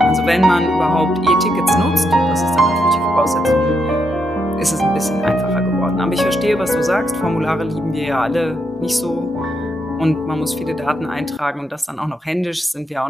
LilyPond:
<<
  \new Staff \with { instrumentName = "Grand piano" } { \time 4/4 \key a \lydian \tempo 4 = 66 << { r1 | r1 | r2 <a'' b'' cis''' a'''>2 | } \\ { fis''8 ais''4 cis'''8 aes''8 bes''8 c'''4 | c''8 d''4 g''8 dis''4 cis''8 b'8 | a'2.~ a'8 r8 | } >> }
  \new Staff \with { instrumentName = "Grand piano" } { \time 4/4 \key a \lydian dis,16 dis16 cis'16 fis'16 fis16 fis'16 fis16 cis'16 f,16 ees16 c'16 f'16 aes16 f'16 aes16 c'16 | dis,16 dis16 dis'16 eis'16 g16 eis'16 g16 dis'16 b,,16 fis16 cis'16 a'16 b16 a'16 b16 cis'16 | a,,16 a16 cis'16 a'16 b16 a'16 b16 cis'16 e,16 a16 cis'16 a'16 b16 a'16 b16 cis'16 | }
>>